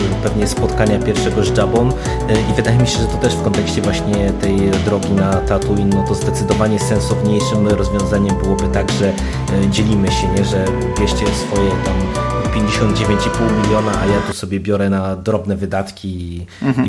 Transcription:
Already playing: A1 C3 A3 B3 E4 A4
0.12 A3, closed hi-hat
0.27 A1 B3, closed hi-hat
0.42 C4, closed hi-hat
0.57 B1 D3 F#3 B3 F#4, kick, closed hi-hat
0.72 closed hi-hat
0.86 B1 B3, closed hi-hat
1.01 D4, closed hi-hat
1.16 B1 F#4, snare, closed hi-hat
1.31 B4, closed hi-hat
1.46 B1, closed hi-hat
1.61 F#3, closed hi-hat
1.76 B1 B3, kick, closed hi-hat
1.90 D4, closed hi-hat
2.05 B1 F#4 A4, kick, closed hi-hat
2.20 B1, closed hi-hat
2.35 B1 B4, snare, closed hi-hat
2.50 F#3, closed hi-hat
2.65 B1 B3 G#4, closed hi-hat
2.79 D4, closed hi-hat
2.94 E2 D3 G#3 B3 E4, kick, closed hi-hat
3.09 closed hi-hat
3.24 E2 B3, closed hi-hat
3.39 D4, closed hi-hat
3.54 E2 E4, snare, closed hi-hat
3.69 G#4, closed hi-hat
3.84 E2, kick, snare, closed hi-hat
3.99 G#3, closed hi-hat
4.13 E2 B3, kick, closed hi-hat
4.28 D4, closed hi-hat
4.43 E2 E4, kick, closed hi-hat
4.58 E2, closed hi-hat
4.73 E2 G#4, snare, closed hi-hat
4.88 G#3, closed hi-hat
5.02 E2 B3, closed hi-hat, high tom
5.17 D4, closed hi-hat, mid tom
5.32 C2 E3 G3 C4 G4 G5, kick, closed hi-hat, riser
5.47 closed hi-hat
5.62 C2 C4, closed hi-hat
5.77 E4, closed hi-hat
5.91 C2 G4 A4 A5, closed hi-hat
6.06 C5, closed hi-hat
6.21 C2, closed hi-hat
6.36 G3, closed hi-hat
6.51 C2 C4, snare, closed hi-hat
6.66 E4, closed hi-hat
6.81 C2 G4 B4 B5, closed hi-hat
6.96 C2, closed hi-hat
7.10 C2 C5, closed hi-hat
7.25 G3, closed hi-hat
7.40 C2 C4 C5 C6, closed hi-hat
7.55 E4, closed hi-hat
7.70 C2 G3, kick, closed hi-hat
7.85 closed hi-hat
7.99 C2 C4, closed hi-hat
8.14 E4, closed hi-hat
8.29 C2 G4 A4 A5, kick, closed hi-hat
8.44 C5, closed hi-hat
8.59 C2, closed hi-hat
8.74 G3, closed hi-hat
8.88 C2 C4, snare, closed hi-hat
9.03 E4, closed hi-hat
9.18 C2 G4, closed hi-hat
9.33 C2, closed hi-hat
9.48 C2 C5, closed hi-hat
9.63 G3, closed hi-hat
9.77 C2 C4, closed hi-hat
9.92 E4, closed hi-hat
10.07 B1 D3 F#3 A3 B3 F#4 A4 A5, kick, closed hi-hat
10.22 closed hi-hat
10.37 B1 A3, closed hi-hat
10.52 B3, closed hi-hat
10.66 B1 D4 B4 B5, closed hi-hat
10.81 F#4, closed hi-hat
10.96 B1, closed hi-hat
11.11 F#3, closed hi-hat
11.26 B1 A3, snare, closed hi-hat
11.41 B3, closed hi-hat
11.56 B1 D4 B4 B5, closed hi-hat
11.71 B1, closed hi-hat
11.85 B1 F#4, kick, snare, closed hi-hat
12.00 F#3, closed hi-hat
12.15 B1 A3 D5 D6, closed hi-hat
12.30 B3, closed hi-hat
12.45 A1 C3 E3 A3 E4, kick, closed hi-hat
12.60 closed hi-hat
12.74 A1 C4, closed hi-hat
12.89 E4, closed hi-hat
13.04 A1 A4 B4 B5, kick, closed hi-hat
13.19 C5, closed hi-hat
13.34 A1, closed hi-hat
13.49 A3, closed hi-hat
13.64 A1 C4, snare, closed hi-hat
13.78 E4, closed hi-hat
13.93 A1 A3, closed hi-hat
14.08 A1 A3, closed hi-hat

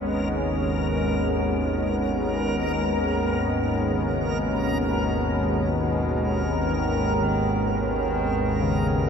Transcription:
Already playing: G#1 D#2 D#3 G#3 B3 C#4 A#4
0.13 C#3
1.08 B2
2.03 D#3
2.99 D#3
3.91 C#3
4.85 B2
5.80 B2
6.70 D#3 E3
7.21 D#3
7.68 D#3
8.61 C#3

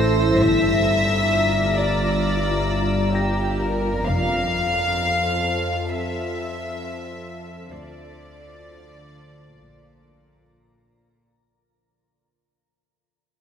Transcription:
Already playing: A1 A2 E4 A4 C5 E5 E6 G6 A#6
0.40 G1 G2 F4 D5 E5 A#5
1.78 D5
3.13 G4 A#6
3.60 A#4
4.07 F1 F2 F4 A4 C5 F5
5.88 E5
7.71 D2 D3 F4 D5 C7
9.56 A#1 A#2 A#4 A#5

